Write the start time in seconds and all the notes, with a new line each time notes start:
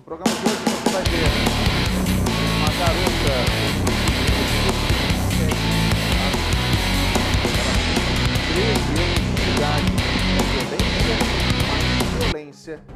0.26 snare
0.46 snare
0.67 snare
0.86 snare
1.06 B0 B1 F#2 B2, kick, open hi-hat
1.26 D1 D2 A2 D3, kick, open hi-hat
1.46 snare, open hi-hat
1.66 B0 B1 F#2 B2, kick, open hi-hat
1.86 B0 B1 F#2, kick, open hi-hat
2.06 B0 B1 F#2, open hi-hat
2.26 A1 A2 E3 A3, snare, open hi-hat
2.47 open hi-hat
2.67 A1 A2 E3 A3, kick, open hi-hat
2.86 F#1 F#2 C#3 F#3, kick, open hi-hat
3.06 E1 E2 B2 E3, snare, open hi-hat
3.27 B1 B2 F#3 B3, kick, open hi-hat
3.47 A1 A2 E3 A3, kick, open hi-hat
3.67 B0 B1 F#2, open hi-hat
3.87 D1 D2 A2 D3, snare, open hi-hat
4.08 B0 B1 F#2 B2, kick, snare, open hi-hat
4.27 B0 B1 F#2 B2, kick, open hi-hat
4.48 D1 D2 A2 D3, open hi-hat
4.69 snare, open hi-hat
4.89 B0 B1 F#2 B2, kick, snare, open hi-hat
5.09 B0 B1 F#2, kick, open hi-hat
5.30 B0 B1 F#2, open hi-hat
5.49 A1 A2 E3 A3, snare, open hi-hat
5.53 A2
5.71 open hi-hat
5.90 A1 A2 E3 A3, kick, open hi-hat
6.10 F#1 F#2 C#3 F#3, kick, open hi-hat
6.33 E1 E2 B2 E3, snare, open hi-hat
6.52 B1 B2 F#3 B3, kick, open hi-hat
6.73 F#1 F#2 C#3 F#3, kick, open hi-hat
6.94 open hi-hat
7.12 B0 B1 F#2 B2, snare, open hi-hat
7.34 kick
7.45 snare
7.53 B0 B1 F#2 B2, kick, crash
7.73 E1 E2 B2 E3, kick, ride
7.94 B0 B1 F#2 B2, snare, ride
8.13 B1 B2 F#3 B3, ride
8.25 kick
8.34 B0 B1 F#2 B2, kick, ride
8.54 B1 B2 F#3 B3, ride
8.75 B0 B1 F#2, snare, ride
8.96 F1 F2 C3 F3, ride
9.16 B0 B1 F#2, kick, ride
9.36 B0 B1 F#2 B2, kick, snare, ride
9.57 A1 A2 E3 A3, snare, ride
9.78 B0 B1 F#2, ride
9.87 kick
9.98 B0 B1 F#2 B2, kick, ride
10.18 F#1 F#2 C#3 F#3, ride
10.39 snare, ride
10.59 muted fingered electric bass stroke, muted distorted electric guitar stroke, ride
10.79 B0 B1 F#2 B2, kick, ride
11.00 E1 E2 B2 E3, kick, snare, ride
11.20 B0 B1 F#2 B2, snare, ride
11.40 B1 B2 F#3 B3, ride
11.50 kick
11.60 B0 B1 F#2 B2, kick, ride
11.80 B1 B2 F#3 B3, ride
12.00 B0 B1 F#2, snare, ride
12.21 F1 F2 C3 F3, ride